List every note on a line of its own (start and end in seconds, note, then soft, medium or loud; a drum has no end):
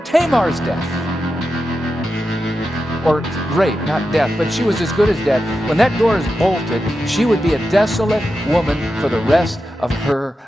0.00 5.13 E3 medium
0.00 5.03 B3 medium
0.00 10.12 E4 medium
0.00 5.02 G#4 medium
0.00 10.12 B4 medium
0.20 0.77 E1 loud
0.20 0.80 E2 loud
0.81 1.38 F1 medium
0.81 1.41 F2 medium
1.41 1.98 E1 medium
1.41 2.01 E2 loud
2.03 2.60 A1 medium
2.03 2.63 A2 loud
2.63 3.06 E1 medium
2.63 3.08 E2 loud
3.08 3.23 E1 medium
3.08 3.24 E2 medium
3.24 3.82 F1 medium
3.24 3.84 F2 medium
3.85 4.13 G#1 medium
3.85 4.15 G#2 medium
4.14 4.72 A1 loud
4.14 4.75 A2 loud
4.75 5.04 E1 medium
4.75 5.05 E2 loud
5.06 5.63 A1 medium
5.06 10.12 E2 medium
5.06 5.67 A2 medium
5.06 10.12 C4 medium
5.06 10.12 A4 medium
5.06 kick loud
5.06 floor tom medium
5.51 floor tom medium
5.66 6.23 A#1 medium
5.66 6.27 A#2 medium
5.82 mid tom medium
6.11 floor tom medium
6.26 6.84 A1 medium
6.26 6.88 A2 loud
6.26 kick loud
6.41 floor tom medium
6.86 7.44 D2 medium
6.86 7.48 D3 loud
6.86 snare medium
6.86 floor tom medium
6.86 mid tom medium
7.02 mid tom medium
7.47 7.91 A1 medium
7.47 7.93 A2 medium
7.47 kick loud
7.47 floor tom medium
7.93 8.08 A1 medium
7.93 8.09 A2 medium
7.93 floor tom medium
8.09 8.66 A#1 medium
8.09 8.68 A#2 medium
8.09 snare medium
8.24 mid tom medium
8.53 floor tom medium
8.68 9.26 A1 medium
8.68 9.29 A2 loud
8.68 kick loud
8.83 floor tom medium
9.14 mid tom medium
9.29 9.44 E2 medium
9.29 9.44 E3 loud
9.29 snare medium
9.29 floor tom medium
9.29 mid tom medium
9.44 mid tom medium
9.90 10.12 A1 loud
9.90 10.12 A2 loud
9.90 kick loud
9.90 floor tom medium